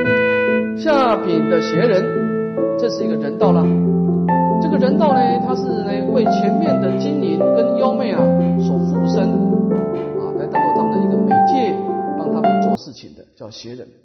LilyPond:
<<
  \new Staff \with { instrumentName = "Clarinet" } { \time 4/4 \key a \major \tempo 4 = 77 b'8 r8 a'2~ a'8 r8 | \key f \major r1 | r1 | r1 | }
  \new Staff \with { instrumentName = "Grand piano" } { \time 4/4 \key a \major r2. cis''4 | \key f \major a'4 a''4 g''4. f''8 | e''4 d''4 c''4 bes'4 | a'4 a''4 g''4. f''8 | }
  \new Staff \with { instrumentName = "Grand piano" } { \time 4/4 \key a \major a,8 a8 e'8 a8 e8 a8 e'8 a8 | \key f \major f,16 f'16 g'16 f'16 c'16 a16 g16 a16 c16 f'16 g'16 f'16 c'16 a16 g16 a16 | c,16 g'16 a'16 g'16 c'16 bes16 a16 bes16 f,16 f'16 g'16 f'16 c'16 a16 g16 a16 | d,16 f'16 g'16 f'16 d'16 a16 g16 a16 a,16 f'16 g'16 f'16 d'16 a16 g16 a16 | }
>>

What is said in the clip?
下品的邪人。这是一个人道了。这个人道呢，它是呢为前面的精灵跟妖媚啊所附身啊，来当做他们的一个媒介，帮他们做事情的，叫邪人